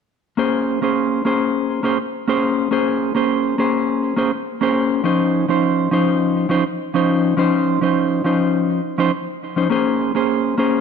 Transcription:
clean electric guitar
0.37 A#3 C#4 G#4 C5
0.82 A#3 C#4 G#4 C5
1.25 A#3 C#4 G#4 C5
1.83 A#3 C#4 G#4 C5
2.28 A#3 C#4 G#4 C5
2.71 A#3 C#4 G#4 C5
3.15 A#3 C#4 G#4 C5
3.58 A#3 C#4 G#4 C5
4.16 A#3 C#4 G#4 C5
4.61 A#3 C#4 G#4 C5
5.04 F3 C#4 D#4 C5
5.48 F3 C#4 D#4 C5
5.91 F3 C#4 D#4 C5
6.49 F3 C#4 D#4 C5
6.94 F3 C#4 D#4 C5
7.37 F3 C#4 D#4 C5
7.81 F3 C#4 D#4 C5
8.24 F3 C#4 D#4 C5
8.98 F3 C#4 D#4 C5
9.56 F3 C#4 D#4 C5
9.70 A#3 C#4 G#4 C5
10.15 A#3 C#4 G#4 C5
10.58 A#3 C#4 G#4 C5

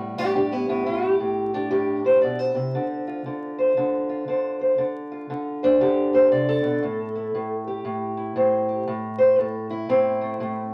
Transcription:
steel-string acoustic guitar
Already playing: A2 B3
0.00 G3
0.18 A2 D4 G4
0.35 D4 G4
0.52 B3 E4
0.69 A2 B3 E4
0.86 G4
1.02 E4
1.20 A2
1.54 D4 G4
1.71 A2 G4
2.04 E4 C5
2.22 B2 D5
2.39 C5
2.55 C3
2.75 D3
3.08 F4
3.26 D3
3.58 C5
3.77 D3
4.09 F4
4.28 D3 C5
4.61 C5
4.78 D3
5.12 F4
5.30 D3
5.63 D4 C5
5.81 D3 G4
6.13 D4 C5
6.32 C3 D5
6.49 A4
6.63 B2
6.83 A2
7.16 E4
7.35 A2
7.67 G4
7.85 A2
8.17 E4
8.36 A2 C5
8.69 G4
8.87 A2
9.18 C5
9.39 A2 A4
9.70 E4
9.89 A2 C4
10.21 A3
10.40 A2 A3

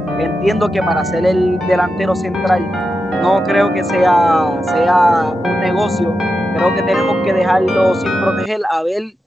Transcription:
church bells
0.08 D3 F#4 D5
0.46 F#3
0.81 D#3 F#5
1.22 F#3
1.59 D#3 A5
1.97 F#3
2.34 G3 G4 G5
2.73 A#3 F5
3.12 C4 D#5
3.49 D4 D5
3.89 A#3 G5
4.29 C4
4.67 A#3 G4 F5
5.07 A3
5.45 F3 G5
5.85 G3
6.20 A3 G5
6.58 A#3 A#5
6.93 C4 G4 C6
7.32 A#3
7.67 A3 D6
8.06 G3 D#6

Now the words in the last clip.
entiendo que para ser el delantero central, no creo que sea, sea un negocio, creo que tenemos que dejarlo sin proteger, a ver